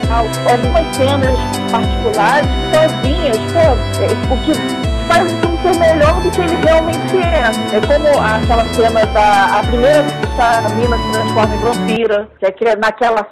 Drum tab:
SH |x-xxx-xxx-xxx-xx|x-xxx-xxx-xxx-xx|x-xxx-xxx-xxx-xx|x-xxx-xxx-xxx-xx|
SD |----------------|----------------|----r-------r---|----r-------r---|
BD |o---o---o---o---|o---o---o---o---|o---o---o---o---|o---o---o---o---|

SH |x-xxx-xxx-xxx-xx|
SD |----r-------r---|
BD |o---o---o---o---|